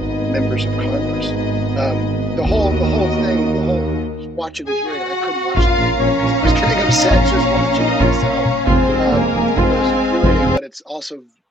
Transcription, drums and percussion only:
0.02 taiko
2.45 taiko
5.57 taiko
6.44 taiko
6.67 taiko mid
6.89 taiko mid
7.11 taiko
8.00 taiko
8.22 taiko mid
8.45 taiko mid
8.67 taiko
9.57 taiko
10.23 taiko

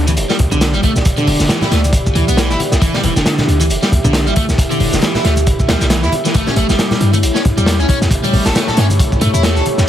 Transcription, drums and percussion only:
0.07 closed hi-hat, high conga, shaker
0.17 closed hi-hat, shaker
0.30 snare, shaker
0.39 kick, closed hi-hat
0.51 high conga, low conga, shaker
0.61 snare, closed hi-hat, shaker
0.74 shaker
0.82 kick, closed hi-hat, high conga
0.96 snare, shaker
1.05 kick, closed hi-hat, shaker
1.17 closed hi-hat, high conga, shaker
1.27 open hi-hat, low conga
1.40 snare, shaker
1.49 snare, closed hi-hat, high conga, shaker
1.61 snare, low conga, shaker
1.72 snare, closed hi-hat
1.84 closed hi-hat, high conga, shaker
1.93 kick, closed hi-hat, shaker
2.06 kick, shaker
2.15 closed hi-hat
2.28 closed hi-hat, high conga, shaker
2.37 snare, closed hi-hat, shaker
2.50 snare, shaker
2.60 closed hi-hat, high conga
2.72 snare, shaker
2.82 kick, closed hi-hat, shaker
2.94 snare, high conga, shaker
3.03 closed hi-hat, low conga
3.16 snare, shaker
3.26 snare, closed hi-hat, high conga, shaker
3.38 snare, low conga, shaker
3.49 closed hi-hat
3.60 closed hi-hat, high conga, shaker
3.70 closed hi-hat, shaker
3.83 snare, shaker
3.92 kick, closed hi-hat
4.04 high conga, low conga, shaker
4.13 snare, closed hi-hat, shaker
4.27 shaker
4.36 kick, closed hi-hat, high conga
4.49 snare, shaker
4.58 kick, closed hi-hat, shaker
4.71 closed hi-hat, high conga, shaker
4.80 open hi-hat, low conga
4.93 snare, shaker
5.02 snare, closed hi-hat, high conga, shaker
5.15 snare, low conga, shaker
5.25 snare, closed hi-hat
5.36 closed hi-hat, high conga, shaker
5.47 kick, closed hi-hat, shaker
5.59 kick, shaker
5.69 snare, closed hi-hat
5.81 snare, high conga, shaker
5.90 snare, closed hi-hat, shaker
6.03 snare, shaker
6.12 closed hi-hat, high conga
6.25 snare, shaker
6.34 kick, closed hi-hat, shaker
6.47 snare, high conga, shaker
6.56 closed hi-hat, low conga
6.69 snare, shaker
6.79 snare, closed hi-hat, high conga, shaker
6.91 snare, low conga, shaker
7.01 closed hi-hat
7.13 closed hi-hat, high conga, shaker
7.23 closed hi-hat, shaker
7.36 snare, shaker
7.45 kick, closed hi-hat
7.58 high conga, low conga, shaker
7.66 snare, closed hi-hat, shaker
7.80 shaker
7.88 kick, closed hi-hat, high conga
8.01 snare, shaker
8.11 kick, closed hi-hat, shaker
8.24 closed hi-hat, high conga, shaker
8.33 open hi-hat, low conga
8.46 snare, shaker
8.55 snare, closed hi-hat, high conga, shaker
8.67 snare, low conga, shaker
8.77 snare, closed hi-hat
8.90 closed hi-hat, high conga, shaker
8.99 kick, closed hi-hat, shaker
9.12 kick, shaker
9.21 closed hi-hat
9.34 closed hi-hat, high conga, shaker
9.43 snare, closed hi-hat, shaker
9.57 snare, shaker
9.66 closed hi-hat, high conga
9.78 snare, shaker

